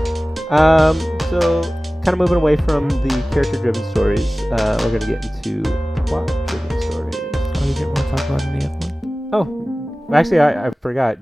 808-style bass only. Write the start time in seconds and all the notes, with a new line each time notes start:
Already playing: D#2
0.57 D#2
0.79 D#2
1.21 D#2
2.27 G1
2.59 G1
2.80 D3
2.90 G1
3.22 D2
3.32 G2
3.96 G1
4.17 G1
5.65 D#2
5.97 D#2
6.28 D#2
6.70 D#2
7.34 D#2
7.55 D#2
7.97 D#2